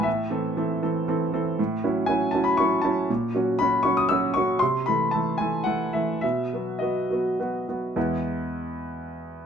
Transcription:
<<
  \new Staff \with { instrumentName = "Grand piano" } { \time 3/4 \key c \major \tempo 4 = 117 e''2~ e''8 r8 | \key e \major r4 gis''8 a''16 b''16 cis'''8 a''8 | r4 b''8 cis'''16 dis'''16 e'''8 cis'''8 | c'''8 b''8 a''8 gis''8 fis''8 e''8 |
e''4 dis''4 r4 | <e, gis b e'>2. | }
  \new Staff \with { instrumentName = "Grand piano" } { \time 3/4 \key c \major a,8 <e c' a'>8 <e c' a'>8 <e c' a'>8 <e c' a'>8 <e c' a'>8 | \key e \major a,8 <fis cis' e'>8 <fis cis' e'>8 <fis cis' e'>8 <fis cis' e'>8 <fis cis' e'>8 | ais,8 <fis cis' fis'>8 <fis cis' fis'>8 <fis cis' fis'>8 <fis cis' fis'>8 <fis cis' fis'>8 | c8 <e a a'>8 <e a a'>8 <e a a'>8 <e a a'>8 <e a a'>8 |
b,8 <fis b fis'>8 <fis b fis'>8 <fis b fis'>8 <fis b fis'>8 <fis b fis'>8 | r2. | }
>>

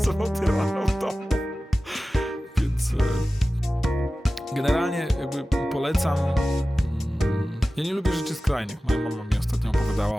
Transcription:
<<
  \new Staff \with { instrumentName = "Clean electric guitar" } { \time 4/4 \key ees \mixolydian \tempo 4 = 71 r8 <ees' g' bes'>8 r8 <ees' g' bes'>8 r8 <ees' g' bes'>8 r8 <ees' g' bes'>8 | r8 <des' f' bes'>8 r8 <des' f' bes'>8 r8 <des' f' bes'>8 r8 <des' f' bes'>8 | r8 <ees' g' bes'>8 r8 <ees' g' bes'>8 r8 <ees' g' bes'>8 r8 <ees' g' bes'>8 | }
  \new Staff \with { instrumentName = "Reed electric piano" } { \time 4/4 \key ees \mixolydian r8 <ees' g' bes'>16 r8. <ees' g' bes'>16 <g' bes'>16 r8 <ees' g' bes'>16 <g' bes'>16 r8 <ees' g' bes'>16 r16 | r8 <des' f' bes'>16 r8. <des' f' bes'>16 <f' bes'>16 r8 <des' f' bes'>16 <f' bes'>16 r8 <des' f' bes'>16 r16 | r8 <ees' g' bes'>16 r8. <ees' g' bes'>16 <g' bes'>16 r8 <ees' g' bes'>16 <g' bes'>16 r8 <ees' g' bes'>16 r16 | }
  \new Staff \with { instrumentName = "Trombone section" } { \clef bass \time 4/4 \key ees \mixolydian r1 | r16 <des bes f'>16 <ees c' ees'>8 <des bes f'>4 <bes, f des'>8 <f, des bes>8 <bes, f des'>8. r16 | r1 | }
  \new Staff \with { instrumentName = "Trombone" } { \clef bass \time 4/4 \key ees \mixolydian g2 r2 | r1 | r1 | }
  \new Staff \with { instrumentName = "Fingered electric bass" } { \clef bass \time 4/4 \key ees \mixolydian ees,8 g,16 r2 r16 bes,,8 aes,,8 | bes,,8 des,16 r2 r16 f,8 des,8 | ees,8 g,16 r2 r16 bes,,8 aes,,8 | }
  \new DrumStaff \with { instrumentName = "Drums" } \drummode { \time 4/4 <hh bd>16 hh16 <hho bd>16 hh16 <hh bd ss>16 hh16 <hh bd>8 <hh bd>16 <hh ss>16 <hh bd>8 <hh bd ss>16 hh16 <hho bd>8 | <hh bd>16 hh16 <hh bd>8 <hh bd ss>16 hh16 <hh bd>8 <hh bd>16 hh16 <hh bd>8 <hh bd ss>16 hh16 <hho bd>16 hh16 | <hh bd>16 hh16 <hh bd>8 <hh bd ss>16 hh16 <hho bd>8 <hh bd>16 hh16 <hh bd>16 hh16 <hh bd ss>16 hh16 <hho bd>8 | }
>>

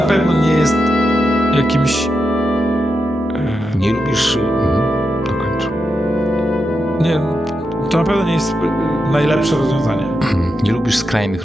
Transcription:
<<
  \new Staff \with { instrumentName = "Trumpet" } { \time 4/4 \key a \minor \tempo 4 = 63 e''2 d''4. r8 | c''8 d''4 c''8 b'4. gis'8 | a'2. r4 | }
  \new Staff \with { instrumentName = "Trumpet" } { \time 4/4 \key a \minor e'2 e'4. r8 | e'2 d'4 d'4 | c'2.~ c'8 r8 | }
  \new Staff \with { instrumentName = "French horn" } { \time 4/4 \key a \minor b2 b4. r8 | a2 a4 gis4 | a4 c'8 e'8 d'8 c'8 b8 a8 | }
  \new Staff \with { instrumentName = "Trombone" } { \clef bass \time 4/4 \key a \minor gis2 gis4. r8 | e2 f4 e4 | e2.~ e8 r8 | }
  \new Staff \with { instrumentName = "Bass trombone" } { \clef bass \time 4/4 \key a \minor d,2.~ d,8 r8 | c,2 d,4 e,4 | a,,2.~ a,,8 r8 | }
>>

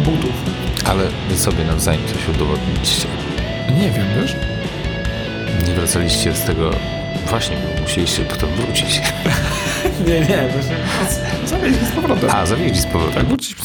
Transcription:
<<
  \new Staff \with { instrumentName = "Lead electric guitar" } { \time 4/4 \key e \dorian \tempo 4 = 144 r1 | r1 | e''4. cis''4. r8 cis''8~ | cis''8 b'8 cis''4 e''4. r8 |
e''4. d''4. r8 d''8~ | d''8 e''8 e''4 d''4. r8 | e''4. d''4. r8 d''8~ | d''8 b'8 d''4 e''4. r8 | }
  \new Staff \with { instrumentName = "Distorted electric guitar" } { \clef bass \time 4/4 \key e \dorian <e, b, e>4 <b, fis b>8 <e, b, e>8 <a, e a>8 <e, b, e>8 <e, b,>8 <ais, f ais>8 | <e, b,>8 <a, e a>8 <e, b, e>8 <b, fis b>4 <g, d g>8 <e, b, e>8 <d a d'>8 | <a, e a>8 <a, e>8 <a, e>8 <a, e a>8 <a, e>8 <a, e>8 <a, e a>8 <a, e>8 | <a, e a>8 <a, e>8 <a, e>8 <a, e a>8 <a, e>8 <a, e>8 <a, e a>8 <a, e>8 |
<g, d g>8 <g, d>8 <g, d>8 <g, d g>8 <g, d>8 <g, d>8 <g, d g>8 <g, d>8 | <g, d g>8 <g, d>8 <g, d>8 <g, d g>8 <g, d>8 <g, d>8 <g, d g>8 <g, d>8 | <e, b, e>8 <e, b,>8 <e, b,>8 <e, b, e>8 <e, b,>8 <e, b,>8 <e, b, e>8 <e, b,>8 | <e, b, e>8 <e, b,>8 <e, b,>8 <e, b, e>8 <e, b,>8 <e, b,>8 <e, b, e>8 <e, b,>8 | }
  \new Staff \with { instrumentName = "Picked electric bass" } { \clef bass \time 4/4 \key e \dorian e,,4 b,,8 e,,8 a,,8 e,,8 e,,8 ais,,8 | e,,8 a,,8 e,,8 b,,4 g,,8 e,,8 d,8 | a,,8 a,,8 a,,8 a,,8 cis,8 a,,8 g,,8 a,,8 | a,,8 a,,8 a,,8 a,,8 a,,4 a,,8 a,,8 |
g,,8 g,,8 g,,8 g,,8 b,,8 g,,8 e,,8 g,,8 | g,,8 g,,8 g,,8 g,,8 g,,4 g,,8 g,,8 | e,,8 e,,8 e,,8 e,,8 g,,8 e,,8 d,8 e,,8 | e,,8 e,,8 e,,8 e,,8 e,,4 e,,8 e,,8 | }
  \new DrumStaff \with { instrumentName = "Drums" } \drummode { \time 4/4 <bd cymr>8 cymr8 <cymr sn>8 <bd cymr>8 <bd cymr>8 cymr8 <cymr sn>8 <bd cymr>8 | <bd cymr>8 cymr8 <cymr sn>8 <bd cymr>8 cymr8 <bd cymr>8 sn8 sn16 sn16 | <hho bd>8 sn8 <hho sn>4 hho8 bd8 <hho sn>8 bd8 | <hho bd>4 <hho sn>4 hho8 bd8 <hho sn>8 bd8 |
<hho bd>4 <hho sn>4 hho8 bd8 <hho sn>8 bd8 | <hho bd>8 sn8 <hho sn>4 hho8 bd8 <hho sn>8 bd8 | <hho bd>8 sn8 <hho sn>4 hho8 bd8 <hho sn>8 bd8 | <hho bd>8 sn8 <hho sn>4 hho8 bd8 <hho sn>8 bd8 | }
>>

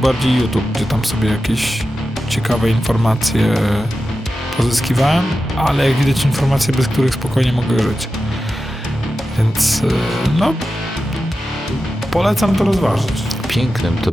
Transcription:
<<
  \new Staff \with { instrumentName = "Distorted electric guitar" } { \clef bass \time 4/4 \key d \minor \tempo 4 = 85 <d, a, d>8 <d, a,>16 <d, a,>16 <d, a,>8 <d, a,>16 <d, a,>16 <d, a,>8 <d, a,>16 <d, a,>16 <d, a,>8 <d, a,>16 <d, a,>16 | <d, a,>8 <d, a,>16 <d, a,>16 <d, a,>8 <d, a,>16 <d, a,>16 <f, c f>8 <f, c>16 <f, c>16 <gis, dis gis>8 <gis, dis>16 <gis, dis>16 | <d, a, d>8 <d, a,>16 <d, a,>16 <d, a,>8 <d, a,>16 <d, a,>16 <d, a,>8 <d, a,>16 <d, a,>16 <d, a,>8 <d, a,>16 <d, a,>16 | <d, a,>8 <d, a,>16 <d, a,>16 <d, a,>8 <d, a,>16 <d, a,>16 <a, e a>8 <a, e>16 <a, e>16 <a, e a>8 <a, e>16 <a, e>16 |
<d, a, d>8 <d, a,>16 <d, a,>16 <d, a,>8 <d, a,>16 <d, a,>16 <d, a,>8 <d, a,>16 <d, a,>16 <d, a,>8 <d, a,>16 <d, a,>16 | }
  \new Staff \with { instrumentName = "Distorted electric guitar" } { \clef bass \time 4/4 \key d \minor <d, a, d>8 <d, a,>16 <d, a,>16 <d, a,>8 <d, a,>16 <d, a,>16 <d, a,>8 <d, a,>16 <d, a,>16 <d, a,>8 <d, a,>16 <d, a,>16 | <d, a,>8 <d, a,>16 <d, a,>16 <d, a,>8 <d, a,>16 <d, a,>16 <f, c f>8 <f, c>16 <f, c>16 <gis, dis gis>8 <gis, dis>16 <gis, dis>16 | <d, a, d>8 <d, a,>16 <d, a,>16 <d, a,>8 <d, a,>16 <d, a,>16 <d, a,>8 <d, a,>16 <d, a,>16 <d, a,>8 <d, a,>16 <d, a,>16 | <d, a,>8 <d, a,>16 <d, a,>16 <d, a,>8 <d, a,>16 <d, a,>16 <a, e a>8 <a, e>16 <a, e>16 <a, e a>8 <a, e>16 <a, e>16 |
<d, a, d>8 <d, a,>16 <d, a,>16 <d, a,>8 <d, a,>16 <d, a,>16 <d, a,>8 <d, a,>16 <d, a,>16 <d, a,>8 <d, a,>16 <d, a,>16 | }
  \new Staff \with { instrumentName = "Picked electric bass" } { \clef bass \time 4/4 \key d \minor d,,8 d,,8 f,,8 d,,8 d,,8 d,,8 d,,8 d,,8 | d,,8 d,,8 d,,8 e,,8 f,,8 g,,8 gis,,8 dis,,8 | d,,8 d,,8 f,,8 d,,8 d,,8 d,,8 d,,8 d,,8 | d,,8 d,,8 d,,8 d,,8 a,,8 a,,8 a,,8 cis,8 |
d,,8 d,,8 f,,8 d,,8 d,,8 d,,8 d,,8 d,,8 | }
  \new DrumStaff \with { instrumentName = "Drums" } \drummode { \time 4/4 <bd cymr>8 cymr8 <cymr sn>8 cymr8 <bd cymr>16 sn16 <bd cymr>8 <cymr sn>8 cymr8 | <bd cymr>8 cymr8 <cymr sn>8 cymr8 <bd cymr>8 <bd cymr>8 sn8 toml16 tomfh16 | <bd cymr>8 cymr8 <cymr sn>8 cymr8 <bd cymr>8 <bd cymr>8 <cymr sn>8 cymr8 | <bd cymr>8 cymr8 <cymr sn>8 cymr8 <bd cymr>16 sn16 <bd cymr>8 <cymr sn>8 cymr8 |
<bd cymr>8 cymr8 <cymr sn>8 cymr8 <bd cymr>8 <bd cymr>8 <cymr sn>8 cymr8 | }
>>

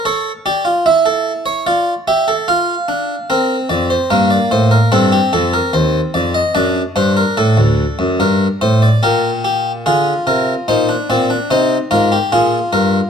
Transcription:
<<
  \new Staff \with { instrumentName = "Harpsichord" } { \time 4/4 \key g \minor \tempo 4 = 73 << { cis''8 d''8 e''16 a'8 cis''16 d''8 e''8 f''4 | bes'8 d''16 c''16 bes'16 d''16 c''16 bes'16 a'16 g'16 a'16 bes'16 c''8 d''16 ees''16 | d''8 c''16 bes'16 a'4 bes'8 c''16 d''16 bes'8 g'8 | \key bes \mixolydian aes'8 bes'8 c''8 d''8 c''8 bes'8 aes'8 bes'8 | } \\ { a'8 g'16 f'16 e'4 f'8 g'16 a'16 f'8 d'8 | c'4 bes4 c'2 | d'8 d'2~ d'8 g'4 | f'4 ees'16 d'16 c'16 d'16 ees'8 f'16 g'16 f'4 | } >> }
  \new Staff \with { instrumentName = "Harpsichord" } { \clef bass \time 4/4 \key g \minor r1 | r8 f,8 g,8 a,8 g,8 f,8 ees,8 f,8 | fis,8 g,8 a,16 d,8 fis,16 g,8 a,8 bes,4 | \key bes \mixolydian d8 c8 bes,8 bes,8 c8 aes,8 bes,8 g,8 | }
>>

